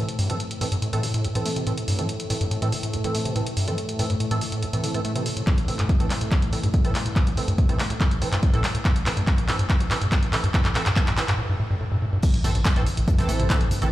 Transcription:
Already playing: A2 A3
0.09 closed hi-hat
0.19 G2, open hi-hat
0.30 E3 G3 C4 A4, closed hi-hat
0.40 closed hi-hat
0.51 closed hi-hat
0.61 A2 E3 C4 A4, open hi-hat
0.72 G2, closed hi-hat
0.82 A2, closed hi-hat
0.93 A2 E3 C4 A4, closed hi-hat
1.03 G3, open hi-hat
1.14 A2, closed hi-hat
1.24 A1, closed hi-hat
1.35 A2 E3 C4 A4, closed hi-hat
1.46 A3, open hi-hat
1.56 C3, closed hi-hat
1.67 A2 E3 C4 A4, closed hi-hat
1.78 closed hi-hat
1.88 G2, open hi-hat
1.99 E3 G3 C4 A4, closed hi-hat
2.09 closed hi-hat
2.20 closed hi-hat
2.30 A2 E3 C4 A4, open hi-hat
2.41 G2, closed hi-hat
2.51 A2, closed hi-hat
2.62 A2 E3 C4 A4, closed hi-hat
2.72 G3, open hi-hat
2.83 A2, closed hi-hat
2.93 A1, closed hi-hat
3.04 A2 E3 C4 A4, closed hi-hat
3.15 A3, open hi-hat
3.25 C3, closed hi-hat
3.36 A2 E3 C4 A4, closed hi-hat
3.46 closed hi-hat
3.57 G2, open hi-hat
3.68 E3 G3 C4 A4, closed hi-hat
3.78 closed hi-hat
3.89 closed hi-hat
3.99 A2 E3 C4 A4, open hi-hat
4.10 G2, closed hi-hat
4.20 A2, closed hi-hat
4.31 A2 E3 C4 A4, closed hi-hat
4.41 G3, open hi-hat
4.52 A2, closed hi-hat
4.63 A1, closed hi-hat
4.73 A2 E3 C4 A4, closed hi-hat
4.84 D3, open hi-hat
4.94 A2 E3 C4 A4, closed hi-hat
5.05 A3, closed hi-hat
5.16 C3 E3 C4 A4, closed hi-hat
5.26 G2, open hi-hat
5.37 A2, closed hi-hat
5.47 kick, clap, closed hi-hat
5.58 closed hi-hat
5.68 A2 E3 C4 A4, mid tom, open hi-hat
5.79 G2, clap, closed hi-hat
5.89 A2, kick, closed hi-hat
6.00 A2 E3 C4 A4, closed hi-hat, mid tom
6.10 G3, clap, open hi-hat
6.21 A2, closed hi-hat
6.32 kick, clap, closed hi-hat, mid tom
6.42 closed hi-hat
6.53 A2 E3 C4 A4, open hi-hat
6.63 G2, closed hi-hat, mid tom
6.74 A2, kick, closed hi-hat
6.85 A2 E3 C4 A4, closed hi-hat
6.95 G3, clap, mid tom, open hi-hat
7.06 A2, closed hi-hat
7.16 kick, clap, closed hi-hat
7.27 closed hi-hat, mid tom
7.37 A2 E3 C4 A4, open hi-hat
7.48 G2, closed hi-hat
7.58 A2, kick, closed hi-hat, mid tom
7.69 A2 E3 C4 A4, closed hi-hat
7.79 G3, clap, open hi-hat
7.90 A2, closed hi-hat, mid tom
8.01 kick, clap, closed hi-hat
8.11 closed hi-hat
8.22 A2 E3 C4 A4, mid tom, open hi-hat
8.32 G2, clap, closed hi-hat
8.43 A2, kick, closed hi-hat
8.54 A2 E3 C4 A4, closed hi-hat, mid tom
8.64 G3, clap, open hi-hat
8.75 A2, closed hi-hat
8.85 kick, clap, closed hi-hat, mid tom
8.96 closed hi-hat
9.06 A2 E3 C4 A4, clap, open hi-hat
9.17 G2, closed hi-hat, mid tom
9.27 kick, clap, closed hi-hat
9.38 closed hi-hat
9.48 A2 E3 C4 A4, clap, mid tom, open hi-hat
9.59 G2, closed hi-hat
9.70 kick, clap, closed hi-hat
9.80 closed hi-hat, mid tom
9.91 A2 E3 C4 A4, clap, open hi-hat
10.02 G2, closed hi-hat
10.12 kick, clap, closed hi-hat, mid tom
10.23 closed hi-hat
10.33 A2 E3 C4 A4, clap, open hi-hat
10.44 G2, closed hi-hat, mid tom
10.54 A2 E3 C4 A4, kick, clap, closed hi-hat
10.65 G2, clap, closed hi-hat
10.75 A2 E3 C4 A4, clap, mid tom, open hi-hat
10.86 G2, clap, closed hi-hat
10.96 A2 E3 C4 A4, kick, clap, closed hi-hat
11.07 G2, clap, closed hi-hat, mid tom
11.17 A2 E3 C4 A4, clap, open hi-hat
11.28 G2, clap, closed hi-hat
11.39 A2
11.49 G2
11.60 A2
11.71 G2
11.81 A2
11.92 G2
12.02 A2
12.13 G2
12.23 A2 A3, kick, closed hi-hat, crash
12.34 closed hi-hat
12.44 A1 A2 E3 C4 A4, closed hi-hat, mid tom, open hi-hat
12.55 A1 G2, closed hi-hat
12.65 A2, kick, snare, clap, closed hi-hat
12.76 A1 A2 E3 C4 A4, closed hi-hat, mid tom
12.86 G3, closed hi-hat, open hi-hat
12.97 A1 A2, closed hi-hat
13.08 A2, kick, closed hi-hat, mid tom
13.18 A2 E3 C4 A4, snare, closed hi-hat
13.29 A1 A3, closed hi-hat, open hi-hat
13.40 A1 C3, closed hi-hat, mid tom
13.50 A2 E3 C4 A4, kick, snare, clap, closed hi-hat
13.61 A1, closed hi-hat
13.71 G2, closed hi-hat, mid tom, open hi-hat
13.82 A1 E3 G3 C4 A4, closed hi-hat

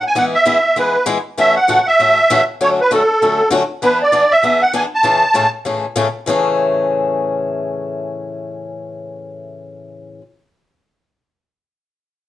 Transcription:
0.07 G#5
0.15 E3 G#3 B3 E4 G#4 F#5
0.35 E5
0.45 E3 G#3 B3 E4 G#4
0.76 E3 G#3 B3 E4 G#4 B4
1.06 E3 G#3 B3 E4 G#4
1.38 A2 C#3 E3 A3 C#4 F#4 E5
1.56 F#5
1.68 A2 C#3 E3 A3 C#4 F#4
1.87 E5
1.99 A2 C#3 E3 A3 C#4 F#4
2.30 A2 C#3 E3 A3 C#4 F#4
2.61 D3 F#3 A3 C#4 F#4 C#5
2.81 B4
2.91 D3 F#3 A3 C#4 F#4 A4
3.22 D3 F#3 A3 C#4 F#4
3.51 D3 F#3 A3 C#4 F#4
3.82 E3 B3 D4 G#4 B4
4.02 D5
4.12 E3 B3 D4 G#4
4.31 E5
4.43 E3 B3 D4 G#4
4.62 F#5
4.73 E3 B3 D4 G#4 G#5
4.94 A5
5.03 A2 C#3 E3 A3 C#4 G#4
5.34 A2 C#3 E3 A3 C#4 G#4
5.65 A2 C#3 E3 A3 C#4 G#4
5.96 A2 C#3 E3 A3 C#4 G#4
6.26 A2 C#3 E3 A3 C#4 G#4

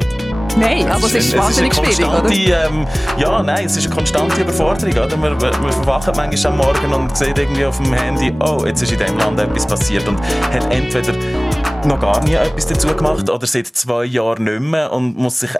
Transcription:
Already playing: B1 A3 D#4 B4 C#5
0.01 B4, kick, cabasa
0.10 closed hi-hat
0.19 B4, snare, cabasa
0.32 A1
0.50 C#4 D#4 A4 B4, closed hi-hat, cabasa
0.63 clap, closed hi-hat, cabasa
0.80 C#4 D#4 A4 C#5, snare, cabasa
0.93 D#2 F#4, kick
1.11 closed hi-hat, cabasa
1.24 closed hi-hat, cabasa
1.42 B1, cabasa
1.73 B1, kick, clap, closed hi-hat, cabasa
1.85 clap, closed hi-hat, cabasa
2.03 C#4 D#4 A4 B4, cabasa
2.16 C#4 D#4 A4 B4
2.34 closed hi-hat, cabasa
2.46 E1 G3 E4 B4 F#5, kick, closed hi-hat, cabasa
2.64 snare, cabasa
2.95 E4 F#4 G4 C#5, kick, closed hi-hat, cabasa
3.08 clap, closed hi-hat, cabasa
3.25 E4 F#4 G4 C#5, cabasa
3.39 G2
3.56 closed hi-hat, cabasa
3.69 closed hi-hat, cabasa
3.87 E2, cabasa
4.00 B4, kick
4.17 E2 E4 F#4 G4 C#5, closed hi-hat, cabasa
4.30 G4, clap, closed hi-hat, cabasa
4.49 cabasa
4.61 E1 E4 F#4 G4 C#5
4.79 E2, closed hi-hat, cabasa
4.92 A4, kick, closed hi-hat, cabasa
5.10 snare, cabasa
5.22 C#2
5.40 E4 F#4 G4 C#5, closed hi-hat, cabasa
5.53 clap, closed hi-hat, cabasa
5.71 E4 F#4 G4 E5, snare, cabasa
5.83 E1, kick
6.02 closed hi-hat, cabasa
6.14 closed hi-hat, cabasa
6.32 G2, cabasa
6.44 C#2 E4 F#4 G4 F#5
6.63 G4, kick, clap, closed hi-hat, cabasa
6.75 G4, clap, closed hi-hat, cabasa
6.93 E4 F#4 G4 E5, cabasa
7.06 E1
7.24 E1, closed hi-hat, cabasa
7.36 B1 B3 D#4 A4 B4 C#5, kick, closed hi-hat, cabasa
7.55 snare, cabasa
7.85 C#4 D#4 A4 B4, kick, closed hi-hat, cabasa
7.98 clap, closed hi-hat, cabasa
8.15 C#4 D#4 A4 B4, cabasa
8.28 D#2
8.46 closed hi-hat, cabasa
8.59 closed hi-hat, cabasa
8.77 B1, cabasa
8.89 B4, kick
9.07 B1 C#4 D#4 A4 B4, closed hi-hat, cabasa
9.20 clap, closed hi-hat, cabasa
9.38 cabasa
9.50 B1 C#4 D#4 A4 B4
9.69 B1, closed hi-hat, cabasa
9.81 B4, kick, closed hi-hat, cabasa
9.99 B4, snare, cabasa
10.12 A1
10.30 C#4 D#4 A4 B4, closed hi-hat, cabasa
10.43 clap, closed hi-hat, cabasa
10.60 C#4 D#4 A4 C#5, snare, cabasa
10.73 B1 F#4, kick
10.91 closed hi-hat, cabasa
11.04 closed hi-hat, cabasa
11.21 cabasa
11.34 B1 C#4 D#4 A4 D#5
11.52 kick, clap, closed hi-hat, cabasa
11.65 clap, closed hi-hat, cabasa
11.83 C#4 D#4 A4 C#5, cabasa
11.95 B1
12.14 closed hi-hat, cabasa
12.22 closed hi-hat
12.26 E1 G3 E4 B4 C#5 F#5, kick, closed hi-hat, cabasa
12.32 closed hi-hat
12.44 snare, cabasa
12.74 E4 F#4 G4 C#5, kick, closed hi-hat, cabasa
12.87 clap, closed hi-hat, cabasa
13.05 E4 F#4 G4 C#5, cabasa
13.18 G2

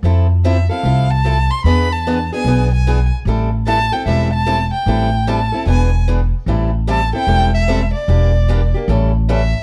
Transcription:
0.03 F2 F3 C4 E4 A4
0.45 F3 C4 E4 A4 E5
0.69 C4 E4 A4 F5
0.83 C2 F3 C4 E4 A4
1.11 A5
1.25 F3 C4 E4 A4
1.50 C6
1.64 E2 E3 B3 D4 G#4 B5
1.93 A5
2.07 E3 B3 D4 G#4
2.32 B3 D4 G#4 G#5
2.44 B1 E3 B3 D4 G#4
2.74 G#5
2.87 E3 B3 D4 G#4
3.25 A1 E3 G3 C4 E4 A4
3.67 E3 G3 C4 E4 A4 A5
3.92 C4 E4 A4 G5
4.06 E1 E3 G3 C4 E4 A4 E5
4.34 A5
4.46 E3 G3 C4 E4 A4
4.74 G5
4.86 A1 E3 G3 C4 E4 A4
5.27 E3 G3 C4 E4 A4 A5
5.52 C4 E4 A4
5.66 E1 E3 B3 D4 G#4 G#5
6.08 E3 B3 D4 G#4
6.46 A1 E3 G3 C4 E4 A4
6.87 E3 G3 C4 E4 A4 A5
7.13 C4 E4 A4 G5
7.27 E1 E3 G3 C4 E4 A4
7.54 E5
7.68 E3 G3 C4 E4 A4
7.94 D5
8.08 E1 E3 A#3 D4 G4
8.48 E3 A#3 D4 G4
8.74 A#3 D4 G4
8.88 A1 E3 G3 C#4 E4 A4
9.29 E3 G3 C#4 E4 A4 E5

